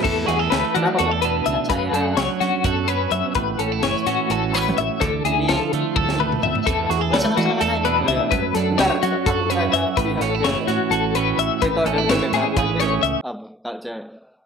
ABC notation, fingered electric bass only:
X:1
M:7/8
L:1/16
Q:1/4=127
K:A
V:1 name="Fingered electric bass" clef=bass
E,,2 E,,2 D,, z E, z E,,4 C,, z | F,,2 F,,2 C,, z F, z F,,4 F,, z | A,,,2 A,,,2 F,,, z A,, z A,,,4 A,,, z | D,,2 D,,2 C,, z D, z D,,4 D,, z |
E,,2 E,,2 D,, z E, z E,,4 C,, z | F,,2 F,,2 C,, z F, z F,,4 F,, z | A,,,2 A,,,2 F,,, z A,, z A,,,4 A,,, z | A,,,2 A,,,2 G,,, z A,, z A,,,4 C,, z |]